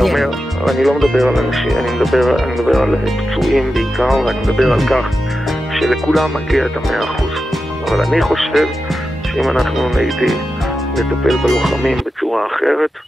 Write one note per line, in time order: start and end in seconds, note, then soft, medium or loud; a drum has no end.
0.00 0.46 D#2 medium
0.00 1.35 D#3 medium
0.00 0.34 A#3 medium
0.00 1.34 A#3 medium
0.00 1.35 D#4 medium
0.00 1.00 F4 medium
0.00 1.36 F4 medium
0.00 1.70 A#4 medium
0.00 2.74 D#5 medium
0.16 shaker medium
0.33 0.67 A#3 medium
0.33 0.49 A#4 medium
0.50 0.98 F2 medium
0.50 shaker soft
0.67 2.04 A#3 medium
0.67 snare loud
0.67 shaker medium
0.85 shaker soft
1.02 1.66 A#1 medium
1.02 2.80 F4 medium
1.02 1.18 C5 medium
1.02 kick medium
1.19 shaker soft
1.34 2.73 D#3 medium
1.34 2.53 A#3 medium
1.34 2.53 D#4 medium
1.34 2.54 F4 medium
1.34 1.43 B4 medium
1.34 kick loud
1.34 shaker medium
1.43 2.57 C5 medium
1.53 1.70 D#5 medium
1.53 snare soft
1.53 shaker soft
1.70 2.35 D#2 loud
1.70 3.11 A#4 medium
1.70 2.02 A#5 medium
1.70 kick medium
1.70 shaker soft
1.87 2.04 C5 medium
1.87 shaker soft
2.04 3.11 A#3 medium
2.04 2.36 G5 medium
2.04 snare loud
2.04 shaker medium
2.22 shaker soft
2.39 2.71 D#2 medium
2.39 2.55 A#4 medium
2.39 2.71 F5 medium
2.39 kick medium
2.56 shaker soft
2.72 3.72 G#1 loud
2.72 4.10 G#3 medium
2.72 3.91 C4 medium
2.72 3.91 G#4 medium
2.72 3.91 A#4 medium
2.72 3.92 D#5 medium
2.72 kick loud
2.72 shaker medium
3.07 4.44 C4 medium
3.07 3.24 A#4 medium
3.07 shaker soft
3.42 3.77 D#4 medium
3.42 snare loud
3.42 shaker medium
3.76 4.41 G#1 medium
3.76 4.79 D#4 medium
3.76 3.92 C5 medium
3.76 kick medium
3.76 shaker soft
3.94 shaker soft
4.10 5.47 G#3 medium
4.10 5.28 C4 medium
4.10 5.28 G#4 medium
4.10 5.29 A#4 medium
4.10 5.29 D#5 medium
4.10 kick medium
4.10 shaker medium
4.27 4.44 D#5 medium
4.27 snare soft
4.44 5.09 G#1 loud
4.44 5.55 C4 medium
4.44 kick medium
4.44 shaker soft
4.62 4.94 C5 medium
4.79 6.16 D#4 medium
4.79 snare loud
4.79 shaker medium
5.12 5.45 A#1 medium
5.12 7.88 A#4 medium
5.12 kick medium
5.12 shaker medium
5.30 shaker soft
5.46 6.47 D#2 loud
5.46 6.84 D#3 medium
5.46 6.65 D#4 medium
5.46 6.65 G4 medium
5.46 6.65 A#4 medium
5.46 6.66 G5 medium
5.46 shaker medium
5.82 5.98 G4 medium
5.82 7.18 G4 medium
5.82 shaker soft
5.98 shaker soft
6.15 6.51 D#4 medium
6.15 snare loud
6.15 shaker medium
6.50 7.15 D#2 medium
6.50 7.53 D#4 medium
6.50 6.67 A#4 medium
6.50 kick medium
6.50 shaker soft
6.83 8.22 D#3 medium
6.83 8.02 D#4 medium
6.83 8.02 G4 medium
6.83 7.19 A#4 medium
6.83 7.19 G5 medium
6.83 kick loud
6.83 shaker medium
7.02 7.18 D#5 medium
7.02 snare soft
7.18 7.83 D#2 loud
7.18 8.29 G4 medium
7.18 kick medium
7.18 shaker soft
7.36 7.53 C5 medium
7.36 shaker medium
7.53 8.90 D#4 medium
7.53 snare loud
7.53 shaker medium
7.70 7.87 D#5 soft
7.70 7.87 C6 medium
7.87 8.20 A#1 medium
7.87 8.04 A#4 medium
7.87 8.60 A#4 medium
7.87 8.04 C#5 medium
7.87 8.04 A#5 medium
7.87 shaker medium
8.04 8.20 A#4 medium
8.04 8.37 G5 medium
8.04 shaker soft
8.20 9.21 D#2 loud
8.20 9.58 D#3 medium
8.20 9.39 D#4 medium
8.20 9.39 A#4 medium
8.20 9.40 C5 medium
8.20 9.40 G#5 loud
8.20 kick loud
8.20 shaker medium
8.56 9.93 C4 medium
8.56 8.72 G#4 medium
8.56 shaker soft
8.73 shaker soft
8.90 9.24 G#3 medium
8.90 snare loud
8.90 shaker medium
9.25 9.89 D#2 loud
9.25 10.27 G#3 medium
9.25 9.41 C5 medium
9.25 kick medium
9.25 shaker soft
9.43 shaker soft
9.58 10.69 D#3 medium
9.58 10.61 D#4 medium
9.58 10.62 A#4 medium
9.58 10.62 C5 medium
9.58 10.62 G#5 medium
9.58 kick loud
9.58 shaker medium
9.76 9.92 D#5 medium
9.76 snare soft
9.93 10.58 D#2 loud
9.93 10.69 C4 medium
9.93 kick medium
9.93 shaker soft
10.10 10.43 C5 medium
10.10 shaker medium
10.27 11.65 G#3 medium
10.27 snare loud
10.27 shaker medium
10.60 11.95 C#2 loud
10.60 10.94 C#3 medium
10.60 11.79 F4 medium
10.60 11.79 G#4 medium
10.60 11.80 C#5 medium
10.60 10.68 G5 medium
10.60 kick medium
10.60 shaker medium
10.69 11.83 G#5 medium
10.79 shaker soft
10.96 12.00 C#3 medium
10.96 shaker medium
11.30 11.48 D#4 medium
11.30 11.47 G#4 medium
11.30 shaker soft
11.48 12.00 F4 medium
11.65 12.00 G#3 medium
11.65 snare loud
11.65 shaker medium